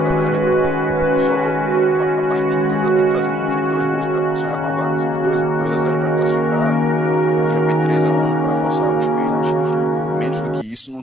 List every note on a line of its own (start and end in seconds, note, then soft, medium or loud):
0.00 10.61 C#3 medium
0.00 10.61 D#3 medium
0.00 3.40 G#3 medium
0.00 9.62 C#4 medium
0.00 10.61 F#4 medium
0.00 3.40 B4 medium
3.44 9.62 A#3 medium
4.67 9.63 A#4 medium
9.69 10.61 G#3 medium
10.14 10.61 C#4 medium